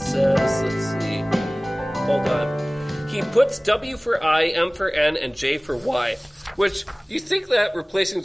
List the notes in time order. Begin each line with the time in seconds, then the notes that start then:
Already playing: E3 G4 B4 D5 E5 G5
0.05 G1, closed hi-hat
0.35 A1 A2 G4 A4 C5 E5, kick, closed hi-hat
0.70 closed hi-hat
1.00 closed hi-hat
1.31 G4 A4 C5 F#5, snare, closed hi-hat
1.63 B4 G5, closed hi-hat
1.78 C5 A5
1.94 C2 D5 B5, closed hi-hat
2.09 B4 G5
2.25 D2 D3 F4 A4 C5 D5, kick, closed hi-hat
2.32 F#4
2.59 closed hi-hat
2.89 kick, closed hi-hat
3.19 F#4 A4 C5 E5, snare, closed hi-hat
3.53 closed hi-hat
3.82 F#1, closed hi-hat
4.13 G1 G2 F#4 G4 B4 C5, kick, closed hi-hat
4.22 D5
4.47 closed hi-hat
4.77 kick, closed hi-hat
5.07 F#4 G4 B4 E5, snare
5.26 snare
5.56 F#4 D5, snare
5.71 F#1 A4 F#5, snare
5.86 B4 G5, snare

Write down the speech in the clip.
says, let's see, hold on. He puts W for I, M for N, and J for Y, which you think that replacing